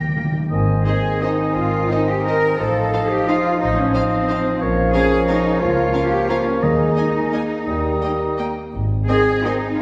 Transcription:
Already playing: clarinet A#3, violin section G4 G5, flute A#6
0.01 timpani D#3
0.09 timpani D#3
0.16 timpani D#3, viola section A#3
0.25 timpani D#3
0.32 timpani D#3
0.39 timpani D#3
0.50 double bass section G#1, timpani G#2, french horn section D#3 C4, bassoon D#3, clarinet C5, oboe D#5, flute G#5
0.85 bassoon D#3, viola section D#4, cello section G#4, violin section C5 D#5, clarinet C5, oboe D#5, flute G#5
1.21 bassoon D#3, cello section D#4, viola section D#4, clarinet C5, violin section C5 D#5, oboe D#5, flute G#5
1.56 double bass section G#1, cello section F4
1.91 bassoon D#3, cello section D#4, viola section D#4, violin section C5 D#5, clarinet C5, oboe D#5, flute G#5
2.09 cello section G4
2.26 viola section D#4, cello section A#4, violin section C5 D#5
2.59 double bass section A1, french horn section F3 D#4, bassoon F3, cello section A4, clarinet C5, oboe D#5, flute F5
2.93 viola section D#4, violin section C5 F5
3.10 cello section G4
3.27 bassoon F3, viola section D#4, cello section F4, violin section C5 F5, clarinet C5, oboe D#5, flute F5
3.60 double bass section A1, bassoon F3, cello section D#4, clarinet C5, oboe D#5, flute F5
3.78 cello section C#4
3.94 bassoon F3, cello section C4, viola section D#4, violin section C5 F5, clarinet C5, oboe D#5, flute F5
4.28 viola section D#4, violin section C5 F5
4.61 double bass section A#1, french horn section F3 C#4, bassoon F3, clarinet A#4, oboe C#5, flute F5
4.93 bassoon F3, viola section C#4, cello section G#4, violin section A#4 F5, clarinet A#4, oboe C#5, flute F5
5.28 viola section C#4, cello section D#4, violin section A#4 F5
5.60 double bass section C#2, bassoon F3, french horn section A#3 F4, cello section F4, clarinet A#4, oboe C#5, flute F5
5.93 viola section C#4, violin section A#4 F5
6.10 cello section G4
6.28 bassoon F3, viola section C#4, cello section F4, violin section A#4 F5, clarinet A#4, oboe C#5, flute F5
6.45 cello section C#4
6.62 double bass section D#2, timpani D#3, bassoon G#3, cello section D#4, french horn section G#4, clarinet A#4, oboe D#5, flute A#5
6.96 viola section A#3, violin section D#5 G#5
7.33 viola section A#3, violin section D#5 G#5
7.66 double bass section D#2, bassoon G3, french horn section A#3 G4, clarinet A#4, oboe D#5, flute A#5
8.02 viola section A#3, violin section D#5 G5
8.38 viola section A#3, violin section D#5 G5
8.74 double bass section G#1, french horn section C4 D#4
9.08 bassoon D#3, viola section C4, cello section G#4, clarinet C5, oboe D#5, violin section D#5 G#5, flute G#5
9.44 bassoon D#3, viola section C4, cello section D#4, clarinet C5, oboe D#5, violin section D#5 G#5, flute G#5
9.78 cello section F4

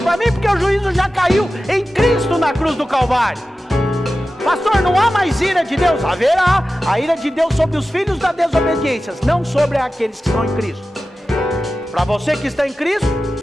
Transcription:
Already playing: upright piano B4
0.13 closed hi-hat
0.26 upright bass B1, kick, closed hi-hat
0.47 closed hi-hat
0.60 closed hi-hat
0.83 closed hi-hat
0.94 upright bass A1, kick, closed hi-hat
1.17 closed hi-hat
1.30 upright bass A2, snare
1.50 closed hi-hat
1.64 upright bass A1, closed hi-hat
1.86 closed hi-hat
1.98 upright bass A1, upright piano A3 C#4 E4 G#4 B4, kick, closed hi-hat
2.20 closed hi-hat
2.33 closed hi-hat
2.55 kick, closed hi-hat
2.68 cross-stick, closed hi-hat
2.89 closed hi-hat
3.01 kick, closed hi-hat
3.23 upright bass G#1, closed hi-hat
3.35 closed hi-hat
3.58 muted upright bass stroke, closed hi-hat
3.70 upright bass B1, upright piano A3 C#4 E4 G#4 C#5, kick, closed hi-hat
3.93 closed hi-hat
4.06 cross-stick, closed hi-hat
4.27 closed hi-hat
4.39 upright piano A3 D4 F#4 G4 B4, closed hi-hat
4.62 closed hi-hat
4.72 upright bass G1, upright piano A3 D4 F#4 G4 B4, kick, closed hi-hat
4.96 closed hi-hat
5.09 closed hi-hat
5.31 kick, closed hi-hat
5.44 cross-stick, closed hi-hat
5.65 closed hi-hat
5.77 upright piano A3 D4 F#4 G4 B4, kick, closed hi-hat
5.99 upright bass A1, closed hi-hat
6.12 closed hi-hat
6.34 muted upright bass stroke, closed hi-hat
6.46 upright bass B1, upright piano B5, kick, closed hi-hat
6.69 closed hi-hat
6.81 upright piano A5, cross-stick, closed hi-hat
7.03 closed hi-hat
7.17 upright piano E5, closed hi-hat
7.39 closed hi-hat
7.50 upright bass A1, kick, closed hi-hat
7.72 closed hi-hat
7.85 closed hi-hat
8.07 kick, closed hi-hat
8.20 cross-stick, closed hi-hat
8.41 closed hi-hat
8.52 upright piano A3 C#4 E4 G#4 B4, kick, closed hi-hat
8.75 upright bass G#1, closed hi-hat
8.88 closed hi-hat
9.10 muted upright bass stroke, closed hi-hat
9.22 upright bass B1, kick, closed hi-hat
9.45 closed hi-hat
9.58 cross-stick, closed hi-hat
9.79 closed hi-hat
9.92 closed hi-hat
10.14 closed hi-hat
10.25 upright bass G1, upright piano A3 D4 F#4 G4 B4, kick, closed hi-hat
10.47 closed hi-hat
10.61 closed hi-hat
10.83 closed hi-hat
10.95 cross-stick, closed hi-hat
11.16 closed hi-hat
11.29 upright piano A3 D4 F#4 G4 A#4, kick, closed hi-hat
11.38 upright piano B4
11.51 upright bass A1, closed hi-hat
11.64 closed hi-hat
11.86 muted upright bass stroke, closed hi-hat
11.98 upright bass B1, kick, closed hi-hat
12.21 closed hi-hat
12.34 cross-stick, closed hi-hat
12.54 closed hi-hat
12.68 closed hi-hat
12.90 closed hi-hat
13.00 upright bass A1, upright piano A3 C#4 E4 G#4 B4, kick, closed hi-hat
13.24 closed hi-hat
13.37 closed hi-hat

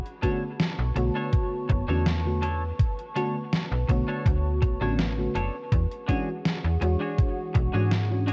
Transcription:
Already playing: ambient pad B4 A5 C#6
0.06 closed hi-hat
0.22 fm electric piano D3 A3 B3 C#4 F#4, clean electric guitar D4 A4 C#5, kick, closed hi-hat
0.60 snare, closed hi-hat
0.79 fm bass B1
0.95 fm bass B1, fm electric piano D3 A3 B3 F#4 C#5, muted clean electric guitar stroke, closed hi-hat
1.15 clean electric guitar D4 A4 C#5
1.33 kick, closed hi-hat
1.69 fm bass F#1, muted clean electric guitar stroke, kick, closed hi-hat
1.88 fm bass E2, fm electric piano D3 A3 B3 C#4 F#4, clean electric guitar D4 A4 C#5
2.06 snare, closed hi-hat
2.25 fm electric piano D3 A3 B3 C#4 F#4
2.42 clean electric guitar D4 A4 C#5, closed hi-hat
2.79 kick, closed hi-hat
2.99 closed hi-hat
3.15 fm electric piano D3 A3 B3 C#4 F#4, clean electric guitar D4 A4 C#5, closed hi-hat
3.53 snare, closed hi-hat
3.72 fm bass B1
3.88 fm bass B1, fm electric piano D3 A3 B3 F#4 C#5, muted clean electric guitar stroke, kick, closed hi-hat
4.08 clean electric guitar D4 A4 C#5
4.26 fm bass D2, kick, closed hi-hat
4.62 fm bass B1, muted clean electric guitar stroke, kick, closed hi-hat
4.81 fm bass A1, fm electric piano D3 A3 B3 C#4 F#4, clean electric guitar D4 A4 C#5
4.99 snare, closed hi-hat
5.17 fm electric piano D3 A3 B3 C#4 F#4
5.35 fm bass F#1, clean electric guitar D4 A4 C#5, closed hi-hat
5.72 fm bass E2, ambient pad G#4 F#5 C#6, kick, closed hi-hat
5.91 closed hi-hat
6.08 fm electric piano E3 G#3 C#4 D4 F#4, clean electric guitar D4 F#4 G#4 C#5, kick, closed hi-hat
6.45 snare, closed hi-hat
6.64 fm bass E2
6.80 fm bass E2, fm electric piano E3 G#3 D4 F#4 C#5, muted clean electric guitar stroke, closed hi-hat
7.00 clean electric guitar D4 F#4 G#4 C#5
7.18 kick, closed hi-hat
7.54 fm bass B1, muted clean electric guitar stroke, kick, closed hi-hat
7.73 fm bass G#2, fm electric piano E3 G#3 C#4 D4 F#4, clean electric guitar D4 F#4 G#4 C#5
7.91 snare, closed hi-hat
8.10 fm electric piano E3 G#3 C#4 D4 F#4
8.27 clean electric guitar D4 F#4 G#4 C#5, closed hi-hat

